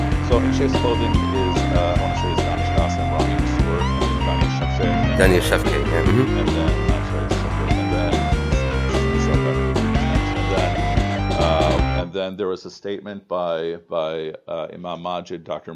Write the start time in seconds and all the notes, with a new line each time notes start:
0.11 F1 F2 D3, kick, open hi-hat
0.32 F1 F2 C3, kick, open hi-hat
0.51 F1, open hi-hat
0.73 F1 F2 D3 A#5, snare, open hi-hat
0.94 F1 F2 D3, open hi-hat
1.14 F2 C3 C6, kick, open hi-hat
1.35 F1 A#5, open hi-hat
1.54 C2 F2 D3 F5, snare, open hi-hat
1.75 F1 F2 D3 F5, kick, open hi-hat
1.95 F1 F2 C3 F5, kick, open hi-hat
2.15 F1 A#5, open hi-hat
2.36 F1 F2 D3 F5, snare, open hi-hat
2.57 F1 F2 D3 F5, open hi-hat
2.78 F2 C3, kick, open hi-hat
2.97 F1, open hi-hat
3.18 C2 F2 D3, snare, open hi-hat
3.38 B1 F2 D3, kick, open hi-hat
3.59 C2 C3 G3, kick, open hi-hat
3.79 C2 C6, open hi-hat
4.00 C2 C3 A3, snare, open hi-hat
4.20 C2 C3 A3 A#5, open hi-hat
4.41 C3 G3 G5, kick, snare
4.61 C2 F#5, high tom
4.80 G1 C3 A3 F5, mid tom
4.93 mid tom
5.03 C2 C3 A3 D#5, floor tom
5.14 floor tom
5.22 G#1 G#2 D#3 C5, kick, open hi-hat
5.44 G#1 A#4, open hi-hat
5.65 G#1 G#2 F3 G#4, snare, open hi-hat
5.85 G#1 G#2 F3 G4, open hi-hat
6.06 G#2 D#3 F#4, kick, open hi-hat
6.26 G#1 F4, open hi-hat
6.46 D#2 G#2 F3 D#4, snare, open hi-hat
6.67 G#1 G#2 F3 G4, kick, open hi-hat
6.88 G1 G2 D3, kick, open hi-hat
7.09 G1, open hi-hat
7.30 G1 G2 E3, snare, open hi-hat
7.50 G1 G2 E3, open hi-hat
7.69 G2 D3 G5, kick, open hi-hat
7.90 G1, open hi-hat
8.11 D2 G2 E3 F5, snare, open hi-hat
8.32 D2 G2 E3 A#4, kick, open hi-hat
8.52 C2 C3 G3 C5, kick, open hi-hat
8.71 C2 A#4, open hi-hat
8.89 C2 G4, open hi-hat
8.93 C3 A3, snare
9.13 C2 C3 A3, open hi-hat
9.34 C3 G3, kick, open hi-hat
9.54 C2, open hi-hat
9.74 G1 C3 A3, snare, open hi-hat
9.95 C2 C3 A3 D#5 G5, kick, open hi-hat
10.14 G1 G2 D3 A#4 G5, kick, open hi-hat
10.36 G1 A#4 G5, open hi-hat
10.56 G1 G2 E3 D5 F5, snare, open hi-hat
10.75 G1 G2 E3 D5 F5, open hi-hat
10.97 G2 D3 D5 F5, kick, snare
11.09 snare
11.18 G1 G5
11.30 snare
11.38 D2 G2 E3, snare
11.59 B1 G2 E3, snare
11.69 snare
11.78 C2 C3 G3 C4 G5, kick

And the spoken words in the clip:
So in Sheikh's clothing is uh, I want to say it's Danish Qasim, Rami Nsour, and then Dania Shafke. And Dania Shafke, yeah. Mm-hmm. And then I'm sorry, Shafke. And then let's see, this is how bad I am with people's names. And then uh, and then there was a statement by by uh, Imam Magid, Dr.